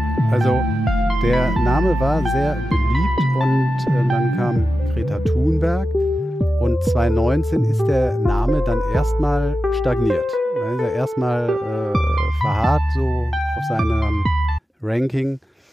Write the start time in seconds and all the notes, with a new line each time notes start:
Already playing: D2 D3 F3 A3 E4 A5
0.18 A2
0.41 G5
0.52 C2
0.70 A2
0.87 F1 C3 A3 F4 F5
1.10 C6
1.33 B5
1.56 A1 A5
2.25 G5
2.71 C2 E3 G3 D4 C6
2.95 B5
3.18 C3 B5
3.41 A5
3.87 C3
4.10 G5
4.33 G3
4.45 C3
4.56 D2 D5
4.79 C5
5.02 D3 B4
5.14 D2
5.25 D2 A4
5.95 G4
6.18 D3
6.41 D2 D5
6.64 C5
6.75 F2
6.87 D2 B4
7.10 A4
7.56 A2
7.79 G4
7.91 C2
8.08 A2
8.25 F1 F4
8.48 C5
8.71 B4
8.95 A1 A4
9.64 G4
10.10 C5
10.33 B4
10.56 B4
10.79 A4
11.48 G4
11.95 D2 D6
12.18 C6
12.41 D3 B5
12.52 D2
12.64 D2 A5
13.33 G5
13.56 D3
13.79 D2 D6
14.02 C6
14.14 F2
14.25 D2 B5
14.48 A5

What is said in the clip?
Also der Name war sehr beliebt und äh, dann kam Greta Thunberg und 2019 ist der Name dann erstmal stagniert. Da ist er erstmal äh, verharrt so auf seinem Ranking,